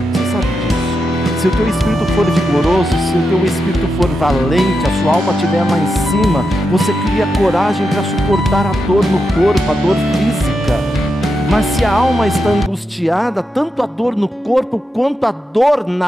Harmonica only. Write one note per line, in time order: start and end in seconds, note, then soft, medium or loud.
0.16 0.41 D5 medium
0.43 0.69 C5 medium
0.71 0.96 B4 medium
0.99 1.69 B4 medium
1.67 2.22 D5 loud
2.23 2.77 D5 loud
2.76 2.90 F#5 loud
2.92 3.43 G5 medium
4.57 4.87 B5 loud
4.85 5.14 A5 loud
5.12 5.39 G5 loud
5.40 6.05 G5 loud
6.06 6.59 B5 loud
6.78 7.08 B5 loud
7.07 7.39 A5 loud
7.37 7.63 G5 loud
7.63 8.28 G5 medium
8.32 8.83 B5 loud
9.01 9.26 G5 loud
9.31 9.81 F#5 loud
9.89 10.38 E5 medium
10.42 10.92 D5 loud
10.97 11.25 D5 medium
11.23 11.51 F#5 medium
11.51 12.66 G5 loud